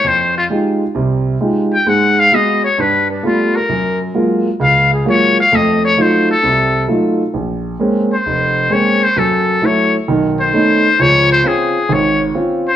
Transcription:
0.04 F2 C5
0.37 F4
0.50 G#3 D#4 F4 G4
0.95 C2 C3
1.40 G#3 D#4 F4 G4
1.74 G5
1.87 G#2 G#3 F#5
2.19 F5
2.32 G#3 B3 F#4 D#5
2.64 C#5
2.78 G2 B4
3.10 D4
3.23 G3 A3 B3 F4
3.56 A#4
3.69 F#2
4.14 F#3 G#3 A#3 F4
4.60 C#2 F5
4.94 G#4
5.05 F#3 G#3 A#3 F4 C#5
5.40 F5
5.52 F2 A3 D#5
5.85 C#5
5.97 F#3 A3 D#4 F4
6.02 C5
6.31 A4
6.43 C2 C3
6.88 F#3 A3 D#4 F4
7.34 A#1
7.80 G#3 A#3 C4 C#4
8.13 C5
8.26 F1
8.70 G#3 A#3 C4 C#4 C#5
9.04 C5
9.16 F#2 F#3 A4
9.62 F#3 A3 E4 C#5
10.08 B1 D#3
10.40 C5
10.53 A3 B3 C#4 D#4
10.99 C#2 F3 C#5
11.32 C5
11.44 C4 C#4 F4 G#4
11.89 G#1 C#5
12.35 C4 C#4 F4
12.68 C5

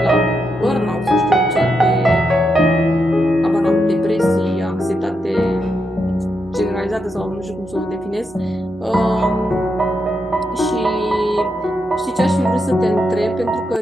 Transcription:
Already playing: B1 B2 B4 C#5 D#5 E5
0.06 D#5 E5
0.12 D#4 G#4
0.61 G#3
1.07 D#4 G#4 G#5
1.32 F#5
1.56 B2 E5
1.80 F#5
2.05 E2 E5
2.30 C#5
2.55 E3 D#5
3.12 C#4 G#4
3.64 G#3 C#5
4.19 F#2 A#4
4.79 E4 G4
5.34 B1 A#4
5.97 F#2
6.54 D#4 B4
6.58 F#4
7.17 F#3
7.75 D#4 F#4
8.35 F#2
8.94 B1 B5
9.22 D#5 B5
9.50 F#3 F#4
9.79 D#5 B5
10.06 D#5
10.32 D#5 B5
10.59 D#4 F#4
10.84 D#5 B5
11.11 B5
11.38 D#5 B5
11.64 F#4
11.91 D#5 B5
12.19 F#2 A#5
12.45 E5 A#5
12.71 F#3 F#4
12.97 E5 A#5
13.22 E5
13.47 E5 A#5

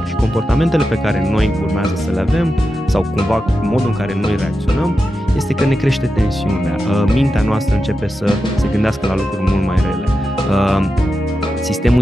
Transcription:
Already playing: F2 C#3 G#3 C4 C#4 F4 G#4 C5
0.06 shaker
0.19 C#3 C4, kick, closed hi-hat, shaker
0.23 G#4
0.34 shaker
0.49 C#2 F4, kick, closed hi-hat, shaker
0.66 shaker
0.80 C#2 C#4, cross-stick, closed hi-hat, shaker
0.94 shaker
1.09 C#2 F4, closed hi-hat, shaker
1.24 shaker
1.36 D#2 D#3 F#3 C#4 D#4, kick, closed hi-hat, shaker
1.41 D#4 A#4
1.54 shaker
1.69 C#4, closed hi-hat, shaker
1.83 F2, cross-stick, shaker
1.98 D#2 A#3, closed hi-hat, shaker
2.14 shaker
2.28 D#2 F#4, kick, closed hi-hat, shaker
2.45 shaker
2.58 D#3 C#4 F#4, kick, closed hi-hat, shaker
2.74 shaker
2.88 D#2, kick, closed hi-hat, shaker
3.04 shaker
3.18 C#4 F4, cross-stick, closed hi-hat, shaker
3.32 shaker
3.46 G#1 G#2 F#3 C#4 D#4, kick, closed hi-hat, shaker
3.51 G#4
3.64 shaker
3.78 G#2 F#4, closed hi-hat, shaker
3.93 shaker
4.09 C#4, closed hi-hat, shaker
4.22 D#2, cross-stick, shaker
4.38 C#2 F#3, closed hi-hat, shaker
4.53 shaker
4.68 D#2 D#4 A#4, kick, cross-stick, closed hi-hat, shaker
4.84 shaker
4.98 G#2 C#4 A#4, kick, closed hi-hat, shaker
5.13 shaker
5.28 F#2 D#4, kick, closed hi-hat, shaker
5.41 G#4, shaker
5.58 G#1 C#4 D#4, cross-stick, closed hi-hat, shaker
5.73 shaker
5.89 C2 D#4, closed hi-hat, shaker
6.04 shaker
6.16 C#2 F3 C#4 D#4 F4, kick, closed hi-hat, shaker
6.21 C5
6.34 shaker
6.47 C4 D#4, closed hi-hat, shaker
6.63 D#2, shaker
6.79 F2 F3, closed hi-hat, shaker
6.93 shaker
7.08 D#2 C#4 D#4, kick, cross-stick, closed hi-hat, shaker
7.24 shaker
7.38 C#3 C#4, kick, closed hi-hat, shaker
7.53 shaker
7.68 C#2 D#4, kick, closed hi-hat, shaker
7.85 shaker
7.98 C4
8.29 C2 D#4, snare
8.44 snare
8.56 C#2 G#3 C#4 F4, kick, crash
8.62 C5
8.73 shaker
8.88 G#3, closed hi-hat, shaker
9.02 C2, cross-stick, shaker
9.18 C4 C5, closed hi-hat, shaker
9.32 shaker
9.47 C#2 F4, kick, cross-stick, closed hi-hat, shaker
9.63 shaker
9.77 G#3 G#4, kick, closed hi-hat, shaker
9.92 shaker
10.07 C#2 C4, kick, closed hi-hat, shaker
10.24 G#4, shaker
10.38 C2 F4, cross-stick, closed hi-hat, shaker
10.52 shaker
10.67 C#2 C4 F4, closed hi-hat, shaker
10.83 shaker
10.96 D#2 D#3 F3 C#4 D#4, kick, closed hi-hat, shaker
11.01 F#3 A#4
11.12 shaker
11.27 A#3, closed hi-hat, shaker
11.41 cross-stick, shaker
11.46 C#4
11.56 C#4, closed hi-hat, shaker
11.72 shaker
11.87 D#2 F#4, kick, closed hi-hat, shaker
11.91 D#4

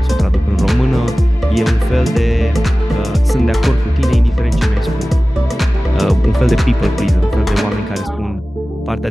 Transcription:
Already playing: C2 C3 E3 G3 D4
0.09 C5, closed hi-hat, muted conga
0.19 D2 D3 F3 A3 D4 F4, kick, closed hi-hat, high conga, djembe bass
0.34 cross-stick, muted conga
0.58 A1, closed hi-hat, high conga, low conga
0.69 A4, kick, cross-stick, clap, closed hi-hat
0.83 G4
0.93 D4, muted conga, djembe tone, high conga, low conga, djembe bass
1.08 cross-stick, closed hi-hat
1.17 F4, kick, closed hi-hat, muted conga, djembe tone
1.42 D2 D5, cross-stick, muted conga
1.56 A4, closed hi-hat, high conga
1.66 kick, clap, closed hi-hat, high conga
1.81 G4, cross-stick, muted conga
1.92 D2 D4
2.06 A4, closed hi-hat, muted conga, high conga, low conga
2.16 kick, cross-stick, closed hi-hat, high conga, djembe tone, djembe bass
2.31 D2, muted conga
2.41 D5
2.55 A1 A4, cross-stick, closed hi-hat, high conga, low conga
2.66 G4, kick, clap, closed hi-hat
2.80 A4
2.90 D4, cross-stick, muted conga, high conga, djembe bass, low conga
3.05 closed hi-hat
3.14 D4, kick, closed hi-hat, muted conga
3.29 A4, cross-stick
3.39 D2 F4, muted conga, high conga
3.54 A1 A4, closed hi-hat, djembe slap
3.64 D4, kick, cross-stick, clap, closed hi-hat, high conga
3.78 muted conga, djembe tone
3.88 D2
4.03 C5, cross-stick, closed hi-hat, muted conga
4.12 C2 C3 E3 G3 D4 E4, kick, closed hi-hat, high conga, djembe bass
4.27 muted conga
4.38 cross-stick
4.52 G1, closed hi-hat, high conga, low conga
4.62 A4, kick, clap, closed hi-hat, muted conga
4.77 G4, cross-stick
4.87 D4, muted conga, high conga, djembe tone, djembe bass, low conga
5.01 closed hi-hat
5.11 E4, kick, cross-stick, closed hi-hat, muted conga, djembe tone
5.36 C2 D5, muted conga
5.50 A4, cross-stick, closed hi-hat, high conga
5.61 kick, clap, closed hi-hat, high conga
5.74 G4, muted conga
5.85 C2 D4, cross-stick
6.00 A4, closed hi-hat, muted conga, high conga, low conga
6.10 kick, closed hi-hat, djembe tone, high conga, djembe bass
6.24 C2, cross-stick, muted conga
6.34 D5, djembe slap
6.49 G1 A4, closed hi-hat, high conga, low conga
6.59 G4, kick, cross-stick, clap, closed hi-hat, djembe slap, muted conga
6.73 A4
6.83 D4, clap, muted conga, djembe tone, high conga, djembe bass, low conga
6.98 cross-stick, closed hi-hat
7.08 D4, kick, closed hi-hat, muted conga
7.22 A4
7.33 C2 E4, cross-stick, muted conga, high conga
7.47 G1 A4, closed hi-hat, djembe slap
7.57 D4, clap, closed hi-hat, high conga
7.71 cross-stick, muted conga, djembe tone
7.82 high conga
7.96 C5, closed hi-hat, muted conga
8.06 D2 D3 F3 A3 D4 F4
8.56 A4
8.70 G4
8.80 D4
9.05 F4

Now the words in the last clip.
să o traduc în română, e un fel de uh, sunt de acord cu tine indiferent ce mi-ai spune. Uh, un fel de people pleaser, un fel de oameni care spun, ah. Partea